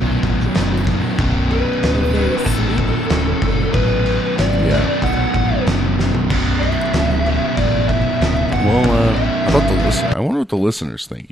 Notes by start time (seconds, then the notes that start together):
Already playing: B1 F#2 B2
0.23 A1, kick, crash
0.55 F#1, snare, crash
0.87 kick, crash
1.17 B0 B1 F#2 B2, kick, crash
1.51 B4, crash
1.83 D1, snare, crash
2.14 B1 F#2 B2, crash
2.44 A1 A4, kick, crash
2.78 kick, crash
3.09 D1, snare, crash
3.42 F#1, kick, crash
3.73 A1 B1 F#2 B2 B4, kick, crash
4.06 crash
4.37 G#1 D5, snare, crash
4.69 B1 F#2 B2, crash
5.02 B1 F#5, kick, crash
5.34 A1, kick, crash
5.67 F#1, snare, crash
5.99 snare
6.15 floor tom
6.29 B0 B1 F#2 B2, kick, crash
6.60 E5, crash
6.93 D1, snare, crash
7.24 B1 F#2 B2, crash
7.57 A1 D5, kick, crash
7.88 E5, kick, crash
8.21 D1, snare, crash
8.52 F#1 F#5, kick, crash
8.83 A1 B1 F#2 B2, kick, crash
9.14 E5, crash
9.48 G#1, snare, crash
9.79 F#2 B2, crash
9.84 B1
10.08 D5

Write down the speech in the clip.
like just woken up or very sleepy. You know what I mean? Yeah. So I don't know. Well, uh, how about the listener? I wonder what the listeners think.